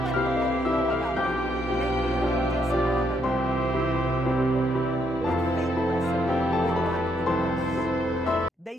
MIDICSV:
0, 0, Header, 1, 12, 480
1, 0, Start_track
1, 0, Tempo, 1018676
1, 555, Time_signature, 4, 2, 24, 8
1, 2956, Tempo, 993377
1, 4024, End_track
2, 0, Start_track
2, 0, Title_t, "Flute"
2, 0, Program_c, 0, 73
2, 0, Note_on_c, 0, 76, 75
2, 79, Note_on_c, 0, 77, 82
2, 86, Note_off_c, 0, 76, 0
2, 324, Note_on_c, 0, 76, 70
2, 331, Note_off_c, 0, 77, 0
2, 442, Note_on_c, 0, 77, 75
2, 449, Note_off_c, 0, 76, 0
2, 557, Note_off_c, 0, 77, 0
2, 560, Note_on_c, 0, 79, 85
2, 1163, Note_off_c, 0, 79, 0
2, 1285, Note_on_c, 0, 74, 71
2, 1438, Note_off_c, 0, 74, 0
2, 1524, Note_on_c, 0, 72, 74
2, 2217, Note_off_c, 0, 72, 0
2, 2475, Note_on_c, 0, 69, 78
2, 2835, Note_on_c, 0, 65, 74
2, 2842, Note_off_c, 0, 69, 0
2, 2955, Note_off_c, 0, 65, 0
2, 2958, Note_on_c, 0, 67, 72
2, 3076, Note_on_c, 0, 69, 75
2, 3083, Note_off_c, 0, 67, 0
2, 3201, Note_on_c, 0, 71, 77
2, 3208, Note_off_c, 0, 69, 0
2, 3438, Note_on_c, 0, 72, 81
2, 3446, Note_off_c, 0, 71, 0
2, 3914, Note_on_c, 0, 76, 87
2, 3921, Note_off_c, 0, 72, 0
2, 4024, Note_off_c, 0, 76, 0
2, 4024, End_track
3, 0, Start_track
3, 0, Title_t, "Violin section"
3, 0, Program_c, 1, 48
3, 0, Note_on_c, 1, 76, 83
3, 78, Note_off_c, 1, 76, 0
3, 78, Note_on_c, 1, 77, 77
3, 308, Note_on_c, 1, 76, 73
3, 316, Note_off_c, 1, 77, 0
3, 429, Note_off_c, 1, 76, 0
3, 432, Note_on_c, 1, 77, 77
3, 551, Note_on_c, 1, 79, 84
3, 554, Note_off_c, 1, 77, 0
3, 1277, Note_off_c, 1, 79, 0
3, 1281, Note_on_c, 1, 74, 67
3, 1520, Note_off_c, 1, 74, 0
3, 1522, Note_on_c, 1, 72, 78
3, 2235, Note_off_c, 1, 72, 0
3, 2474, Note_on_c, 1, 69, 77
3, 2817, Note_off_c, 1, 69, 0
3, 2845, Note_on_c, 1, 65, 72
3, 2958, Note_on_c, 1, 67, 70
3, 2960, Note_off_c, 1, 65, 0
3, 3076, Note_off_c, 1, 67, 0
3, 3077, Note_on_c, 1, 69, 74
3, 3193, Note_on_c, 1, 71, 69
3, 3197, Note_off_c, 1, 69, 0
3, 3434, Note_off_c, 1, 71, 0
3, 3438, Note_on_c, 1, 72, 87
3, 3906, Note_off_c, 1, 72, 0
3, 3922, Note_on_c, 1, 76, 83
3, 4024, Note_off_c, 1, 76, 0
3, 4024, End_track
4, 0, Start_track
4, 0, Title_t, "Viola section"
4, 0, Program_c, 2, 48
4, 0, Note_on_c, 2, 71, 62
4, 72, Note_on_c, 2, 69, 61
4, 74, Note_off_c, 2, 71, 0
4, 552, Note_off_c, 2, 69, 0
4, 552, Note_on_c, 2, 67, 68
4, 794, Note_off_c, 2, 67, 0
4, 796, Note_on_c, 2, 71, 72
4, 1033, Note_off_c, 2, 71, 0
4, 1036, Note_on_c, 2, 76, 74
4, 1278, Note_off_c, 2, 76, 0
4, 1279, Note_on_c, 2, 74, 63
4, 1519, Note_off_c, 2, 74, 0
4, 1519, Note_on_c, 2, 76, 75
4, 1985, Note_off_c, 2, 76, 0
4, 1996, Note_on_c, 2, 74, 72
4, 2474, Note_on_c, 2, 72, 69
4, 2475, Note_off_c, 2, 74, 0
4, 2955, Note_off_c, 2, 72, 0
4, 2958, Note_on_c, 2, 74, 68
4, 3436, Note_on_c, 2, 72, 63
4, 3437, Note_off_c, 2, 74, 0
4, 3674, Note_off_c, 2, 72, 0
4, 3677, Note_on_c, 2, 69, 71
4, 3911, Note_off_c, 2, 69, 0
4, 3916, Note_on_c, 2, 74, 78
4, 4024, Note_off_c, 2, 74, 0
4, 4024, End_track
5, 0, Start_track
5, 0, Title_t, "Grand piano"
5, 0, Program_c, 3, 0
5, 0, Control_c, 3, 64, 127
5, 0, Note_on_c, 3, 43, 67
5, 0, Note_on_c, 3, 60, 51
5, 0, Note_on_c, 3, 64, 58
5, 0, Note_on_c, 3, 67, 59
5, 0, Note_on_c, 3, 72, 66
5, 0, Note_on_c, 3, 74, 69
5, 0, Note_on_c, 3, 76, 69
5, 0, Note_on_c, 3, 84, 67
5, 0, Note_on_c, 3, 86, 74
5, 0, Note_on_c, 3, 88, 85
5, 51, Note_off_c, 3, 88, 0
5, 54, Note_off_c, 3, 76, 0
5, 54, Note_off_c, 3, 84, 0
5, 55, Note_off_c, 3, 64, 0
5, 56, Note_off_c, 3, 67, 0
5, 64, Note_on_c, 3, 89, 95
5, 73, Note_off_c, 3, 60, 0
5, 73, Note_on_c, 3, 60, 50
5, 74, Note_on_c, 3, 77, 72
5, 77, Note_on_c, 3, 64, 55
5, 77, Note_on_c, 3, 67, 57
5, 292, Note_off_c, 3, 89, 0
5, 295, Note_off_c, 3, 60, 0
5, 296, Note_off_c, 3, 67, 0
5, 297, Note_off_c, 3, 64, 0
5, 297, Note_off_c, 3, 77, 0
5, 306, Note_on_c, 3, 88, 93
5, 310, Note_on_c, 3, 64, 55
5, 311, Note_on_c, 3, 76, 72
5, 312, Note_on_c, 3, 67, 60
5, 422, Note_off_c, 3, 88, 0
5, 424, Note_off_c, 3, 76, 0
5, 424, Note_on_c, 3, 89, 79
5, 432, Note_on_c, 3, 77, 64
5, 533, Note_off_c, 3, 64, 0
5, 534, Note_off_c, 3, 67, 0
5, 541, Note_off_c, 3, 89, 0
5, 545, Note_off_c, 3, 77, 0
5, 549, Note_on_c, 3, 91, 90
5, 550, Note_on_c, 3, 35, 66
5, 554, Note_on_c, 3, 79, 56
5, 558, Note_off_c, 3, 86, 0
5, 558, Note_on_c, 3, 86, 62
5, 563, Control_c, 3, 64, 0
5, 564, Note_off_c, 3, 43, 0
5, 564, Note_off_c, 3, 72, 0
5, 565, Note_off_c, 3, 74, 0
5, 645, Control_c, 3, 64, 127
5, 786, Note_off_c, 3, 35, 0
5, 801, Note_on_c, 3, 67, 64
5, 802, Note_on_c, 3, 65, 61
5, 1021, Note_off_c, 3, 67, 0
5, 1022, Note_off_c, 3, 65, 0
5, 1041, Note_on_c, 3, 62, 58
5, 1045, Note_on_c, 3, 65, 55
5, 1045, Note_on_c, 3, 67, 64
5, 1257, Note_off_c, 3, 91, 0
5, 1260, Note_off_c, 3, 79, 0
5, 1262, Note_off_c, 3, 62, 0
5, 1262, Note_off_c, 3, 86, 0
5, 1264, Note_off_c, 3, 65, 0
5, 1264, Note_off_c, 3, 67, 0
5, 1274, Note_on_c, 3, 86, 83
5, 1280, Note_on_c, 3, 74, 70
5, 1290, Note_on_c, 3, 67, 61
5, 1291, Note_on_c, 3, 65, 55
5, 1499, Note_off_c, 3, 86, 0
5, 1503, Note_off_c, 3, 74, 0
5, 1505, Note_off_c, 3, 67, 0
5, 1506, Note_off_c, 3, 65, 0
5, 1524, Note_on_c, 3, 84, 76
5, 1527, Note_on_c, 3, 36, 72
5, 1527, Note_on_c, 3, 72, 61
5, 1528, Control_c, 3, 64, 0
5, 1533, Note_on_c, 3, 79, 66
5, 1608, Control_c, 3, 64, 127
5, 1754, Note_off_c, 3, 36, 0
5, 1761, Note_on_c, 3, 64, 54
5, 1761, Note_on_c, 3, 67, 61
5, 1977, Note_off_c, 3, 64, 0
5, 1977, Note_off_c, 3, 67, 0
5, 2007, Note_on_c, 3, 60, 55
5, 2008, Note_on_c, 3, 64, 55
5, 2008, Note_on_c, 3, 67, 60
5, 2217, Note_off_c, 3, 84, 0
5, 2218, Note_off_c, 3, 72, 0
5, 2220, Note_off_c, 3, 60, 0
5, 2221, Note_off_c, 3, 64, 0
5, 2221, Note_off_c, 3, 67, 0
5, 2221, Note_off_c, 3, 79, 0
5, 2237, Note_on_c, 3, 64, 57
5, 2239, Note_on_c, 3, 67, 63
5, 2457, Note_off_c, 3, 64, 0
5, 2458, Note_off_c, 3, 67, 0
5, 2470, Note_on_c, 3, 81, 75
5, 2479, Note_on_c, 3, 77, 63
5, 2480, Note_on_c, 3, 69, 58
5, 2482, Control_c, 3, 64, 0
5, 2482, Note_on_c, 3, 41, 78
5, 2550, Control_c, 3, 64, 127
5, 2713, Note_off_c, 3, 41, 0
5, 2714, Note_off_c, 3, 69, 0
5, 2718, Note_on_c, 3, 64, 60
5, 2721, Note_on_c, 3, 69, 64
5, 2815, Note_off_c, 3, 81, 0
5, 2819, Note_off_c, 3, 77, 0
5, 2841, Note_on_c, 3, 77, 72
5, 2846, Note_on_c, 3, 65, 61
5, 2938, Note_off_c, 3, 64, 0
5, 2939, Note_off_c, 3, 69, 0
5, 2950, Note_off_c, 3, 77, 0
5, 2952, Note_off_c, 3, 65, 0
5, 2958, Note_on_c, 3, 79, 75
5, 2962, Note_on_c, 3, 60, 59
5, 2962, Note_on_c, 3, 67, 67
5, 2965, Note_on_c, 3, 64, 60
5, 2965, Note_on_c, 3, 69, 60
5, 3070, Note_off_c, 3, 79, 0
5, 3072, Note_off_c, 3, 67, 0
5, 3076, Note_off_c, 3, 69, 0
5, 3078, Note_on_c, 3, 81, 89
5, 3083, Note_on_c, 3, 69, 66
5, 3181, Note_off_c, 3, 60, 0
5, 3183, Note_off_c, 3, 64, 0
5, 3189, Note_off_c, 3, 81, 0
5, 3190, Note_on_c, 3, 83, 80
5, 3192, Note_off_c, 3, 69, 0
5, 3196, Note_on_c, 3, 71, 67
5, 3207, Note_on_c, 3, 64, 59
5, 3207, Note_on_c, 3, 69, 63
5, 3415, Note_off_c, 3, 83, 0
5, 3418, Note_off_c, 3, 71, 0
5, 3421, Note_off_c, 3, 64, 0
5, 3421, Note_off_c, 3, 69, 0
5, 3434, Note_on_c, 3, 84, 90
5, 3436, Note_on_c, 3, 72, 74
5, 3437, Note_on_c, 3, 81, 68
5, 3441, Note_on_c, 3, 36, 67
5, 3669, Note_off_c, 3, 36, 0
5, 3682, Note_on_c, 3, 64, 58
5, 3685, Note_on_c, 3, 69, 57
5, 3893, Note_off_c, 3, 84, 0
5, 3895, Note_off_c, 3, 72, 0
5, 3895, Note_off_c, 3, 81, 0
5, 3899, Note_off_c, 3, 64, 0
5, 3900, Note_off_c, 3, 69, 0
5, 3918, Note_on_c, 3, 88, 92
5, 3923, Note_on_c, 3, 76, 72
5, 3923, Note_on_c, 3, 84, 78
5, 3925, Note_on_c, 3, 60, 53
5, 3927, Note_on_c, 3, 64, 52
5, 3930, Note_on_c, 3, 69, 58
5, 4024, Note_off_c, 3, 60, 0
5, 4024, Note_off_c, 3, 64, 0
5, 4024, Note_off_c, 3, 69, 0
5, 4024, Note_off_c, 3, 76, 0
5, 4024, Note_off_c, 3, 84, 0
5, 4024, Note_off_c, 3, 88, 0
5, 4024, End_track
6, 0, Start_track
6, 0, Title_t, "Oboe"
6, 0, Program_c, 4, 68
6, 0, Note_on_c, 4, 67, 65
6, 1500, Note_off_c, 4, 67, 0
6, 1517, Note_on_c, 4, 67, 77
6, 2328, Note_off_c, 4, 67, 0
6, 2473, Note_on_c, 4, 69, 59
6, 4024, Note_off_c, 4, 69, 0
6, 4024, End_track
7, 0, Start_track
7, 0, Title_t, "Violin section"
7, 0, Program_c, 5, 48
7, 0, Note_on_c, 5, 64, 82
7, 557, Note_on_c, 5, 65, 74
7, 558, Note_off_c, 5, 64, 0
7, 1502, Note_off_c, 5, 65, 0
7, 1515, Note_on_c, 5, 64, 64
7, 4024, Note_off_c, 5, 64, 0
7, 4024, End_track
8, 0, Start_track
8, 0, Title_t, "Clarinet"
8, 0, Program_c, 6, 71
8, 0, Note_on_c, 6, 60, 66
8, 409, Note_off_c, 6, 60, 0
8, 561, Note_on_c, 6, 62, 60
8, 1520, Note_on_c, 6, 60, 68
8, 1527, Note_off_c, 6, 62, 0
8, 4024, Note_off_c, 6, 60, 0
8, 4024, End_track
9, 0, Start_track
9, 0, Title_t, "French horn section"
9, 0, Program_c, 7, 60
9, 0, Note_on_c, 7, 52, 70
9, 0, Note_on_c, 7, 67, 71
9, 482, Note_off_c, 7, 52, 0
9, 482, Note_off_c, 7, 67, 0
9, 562, Note_on_c, 7, 67, 69
9, 563, Note_on_c, 7, 53, 70
9, 1504, Note_off_c, 7, 67, 0
9, 1517, Note_on_c, 7, 52, 73
9, 1517, Note_on_c, 7, 67, 78
9, 1523, Note_off_c, 7, 53, 0
9, 2454, Note_off_c, 7, 52, 0
9, 2454, Note_off_c, 7, 67, 0
9, 2479, Note_on_c, 7, 52, 68
9, 2479, Note_on_c, 7, 69, 66
9, 2663, Note_off_c, 7, 52, 0
9, 2664, Note_off_c, 7, 69, 0
9, 3437, Note_on_c, 7, 52, 70
9, 3437, Note_on_c, 7, 69, 71
9, 3619, Note_off_c, 7, 52, 0
9, 3619, Note_off_c, 7, 69, 0
9, 4024, End_track
10, 0, Start_track
10, 0, Title_t, "Bassoon"
10, 0, Program_c, 8, 70
10, 0, Note_on_c, 8, 52, 70
10, 408, Note_off_c, 8, 52, 0
10, 559, Note_on_c, 8, 53, 61
10, 1996, Note_on_c, 8, 52, 66
10, 2003, Note_off_c, 8, 53, 0
10, 4024, Note_off_c, 8, 52, 0
10, 4024, End_track
11, 0, Start_track
11, 0, Title_t, "Cello section"
11, 0, Program_c, 10, 48
11, 0, Note_on_c, 10, 48, 69
11, 535, Note_off_c, 10, 48, 0
11, 557, Note_on_c, 10, 47, 70
11, 1501, Note_off_c, 10, 47, 0
11, 1522, Note_on_c, 10, 48, 78
11, 2475, Note_off_c, 10, 48, 0
11, 2479, Note_on_c, 10, 41, 72
11, 4024, Note_off_c, 10, 41, 0
11, 4024, End_track
12, 0, Start_track
12, 0, Title_t, "Double bass section"
12, 0, Program_c, 11, 48
12, 0, Note_on_c, 11, 36, 67
12, 536, Note_off_c, 11, 36, 0
12, 557, Note_on_c, 11, 35, 75
12, 1501, Note_off_c, 11, 35, 0
12, 1519, Note_on_c, 11, 36, 74
12, 2474, Note_off_c, 11, 36, 0
12, 2476, Note_on_c, 11, 29, 67
12, 4024, Note_off_c, 11, 29, 0
12, 4024, End_track
0, 0, End_of_file